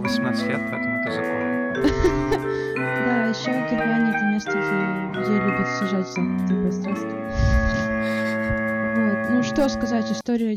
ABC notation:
X:1
M:5/8
L:1/16
Q:1/4=88
K:Alyd
V:1 name="Clarinet"
c2 e2 e2 c4 | A2 =G2 A2 B3 z | d2 =g2 g2 =f2 z2 | d6 z4 |
c8- c2- | c8- c2 |]
V:2 name="Marimba"
B,2 B2 B,2 A2 B,2 | =G2 =D2 G2 =C2 A2 | ^A,2 ^A2 A,2 =G2 A,2 | F2 C2 F2 B,2 G2 |
[A,CEA]8- [A,CEA]2- | [A,CEA]8- [A,CEA]2 |]
V:3 name="Cello" clef=bass
A,,6 E,,4 | =C,6 C,4 | D,6 D,4 | B,,6 F,,4 |
A,,8- A,,2- | A,,8- A,,2 |]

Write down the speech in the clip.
18 лет, поэтому это законно. Да, еще Германия это место, где людей любят сажать в замкнутое пространство. Вот. Ну, что сказать, история